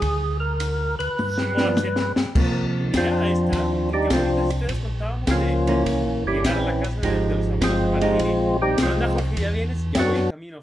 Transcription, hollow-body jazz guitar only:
1.59 F3 B3 D4
2.36 F3 A#3
5.67 E3 A#3 C#4
7.03 F3 G#3 D#4 G4
8.01 F3 G#3 D#4 G4

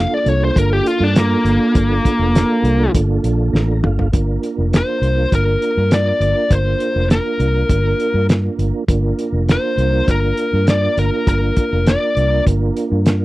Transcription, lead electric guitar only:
0.00 F5
0.14 D5
0.28 C#5
0.44 C5
0.58 A#4
0.73 G4
0.87 F4
1.04 D4
1.18 A#3
4.77 C5
5.35 A#4
5.94 D5
6.52 C5
7.11 A#4
9.51 C5
10.11 A#4
10.70 D5
10.99 A#4
11.29 A#4
11.88 D5

